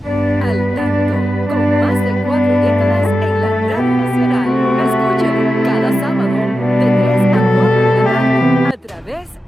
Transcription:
<<
  \new Staff \with { instrumentName = "Cello" } { \time 3/4 \key g \major \tempo 4 = 84 d''8 b'8 d''8 b'8 d''8 b'8 | d'4 a'4 g'4 | fis'4 e'4. r8 | d'4 a'4 g'4 | }
  \new Staff \with { instrumentName = "Cello" } { \time 3/4 \key g \major d'8 b8 d'8 b8 d'8 b8 | b8 a8 g8 a8 b8 b8 | a2 g4 | g2 a8 b8 | }
  \new Staff \with { instrumentName = "Cello" } { \time 3/4 \key g \major b8 g8 b8 g8 b8 g8 | b4 g8 a8 b8 b8 | c'8 a4. g8 a8 | b8 g8 fis8 g8 a8 e8 | }
  \new Staff \with { instrumentName = "Cello" } { \clef bass \time 3/4 \key g \major g,4 g,4 g,4 | g,2 b,4 | c2. | b,2 c4 | }
>>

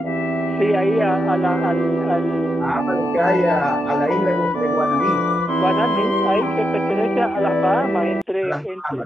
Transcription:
<<
  \new Staff \with { instrumentName = "Flute" } { \time 3/4 \key c \major \tempo 4 = 65 e''8 r8 d''8 c''8 r4 | a''4. b''8 d'''4 | c'''4 g''4 d''8 e''8 | }
  \new Staff \with { instrumentName = "Oboe" } { \time 3/4 \key c \major g'2. | d''8 b'8 d''8 b'8 d''8 b'8 | e'8 g'8 e'8 g'8 e'8 g'8 | }
  \new Staff \with { instrumentName = "Clarinet" } { \time 3/4 \key c \major c'2. | b8 d'8 b8 d'8 b8 d'8 | c'8 e'8 c'8 e'8 c'8 e'8 | }
  \new Staff \with { instrumentName = "French horn" } { \clef bass \time 3/4 \key c \major e2. | d8 f8 d8 f8 d8 f8 | e8 g8 e8 g8 e8 g8 | }
  \new Staff \with { instrumentName = "Bassoon" } { \clef bass \time 3/4 \key c \major e,2. | d,4 d,4 d,4 | e,4 e,4 e,4 | }
>>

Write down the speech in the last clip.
Sí, ahí a, a la, al, al... A, a la isla de Guananí. Guananí, ahí que pertenece a las Bahamas, entre...